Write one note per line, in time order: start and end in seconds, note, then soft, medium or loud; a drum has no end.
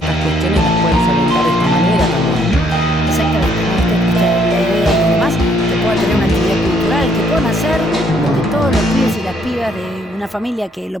0.00 0.52 D#2 loud
0.00 0.55 D#3 loud
0.00 0.55 A#3 loud
0.00 0.55 D#4 loud
0.21 crash medium
0.56 0.89 A1 medium
0.56 0.90 A2 loud
0.56 0.91 E3 loud
0.56 0.91 A3 loud
0.56 0.92 A5 loud
0.56 kick loud
0.56 crash medium
0.75 snare soft
0.91 1.95 A#1 medium
0.91 1.98 A#2 medium
0.91 1.98 F3 loud
0.91 1.98 A#3 loud
0.91 1.28 A#5 loud
0.91 kick loud
0.91 crash medium
1.28 1.64 C6 loud
1.28 crash medium
1.64 2.34 A5 loud
1.64 crash medium
1.99 2.32 A1 loud
1.99 2.34 A2 loud
1.99 2.34 E3 loud
1.99 2.34 A3 loud
1.99 kick loud
1.99 snare loud
1.99 crash medium
2.35 2.52 A1 medium
2.35 2.52 A2 medium
2.35 2.53 E3 medium
2.35 crash medium
2.52 3.39 D#2 loud
2.52 3.41 D#3 loud
2.52 3.41 A#3 medium
2.52 3.42 D#4 loud
2.52 kick loud
2.71 4.11 G5 loud
2.71 crash medium
3.07 crash medium
3.42 3.76 A1 loud
3.42 3.77 A2 loud
3.42 3.78 E3 loud
3.42 3.78 A3 loud
3.42 kick loud
3.42 crash medium
3.78 4.82 A#1 loud
3.78 4.85 A#2 medium
3.78 4.85 F3 loud
3.78 4.85 A#3 loud
3.78 kick loud
3.78 crash medium
4.15 4.50 E5 medium
4.15 crash medium
4.50 4.86 D5 medium
4.50 crash medium
4.85 5.19 A1 loud
4.85 5.20 A2 medium
4.85 5.20 E3 loud
4.85 5.21 A3 loud
4.85 5.22 E5 loud
4.85 kick loud
4.85 snare loud
4.85 crash medium
5.20 5.38 A1 medium
5.20 5.38 A2 medium
5.20 5.39 E3 medium
5.20 crash medium
5.39 6.08 A#1 medium
5.39 6.10 A#2 medium
5.39 6.10 F3 medium
5.39 6.11 A#3 loud
5.39 kick loud
5.58 crash medium
5.95 snare medium
6.10 6.28 C2 loud
6.10 6.27 C3 loud
6.10 6.28 G3 loud
6.10 floor tom loud
6.27 8.61 A1 medium
6.27 8.71 A2 loud
6.27 8.74 E3 loud
6.27 8.75 A3 loud
6.27 kick loud
6.27 crash medium
6.65 kick medium
6.65 crash soft
6.83 crash soft
7.01 kick medium
7.01 crash soft
7.19 crash soft
7.37 kick medium
7.37 crash soft
7.56 crash medium
7.73 kick medium
7.73 crash medium
7.92 snare loud
8.09 high tom loud
8.26 mid tom loud
8.44 mid tom loud
8.62 floor tom loud
8.71 9.04 A1 medium
8.71 9.05 A2 loud
8.71 9.06 E3 loud
8.71 kick loud
8.71 snare loud
8.71 crash loud
8.76 9.07 A3 loud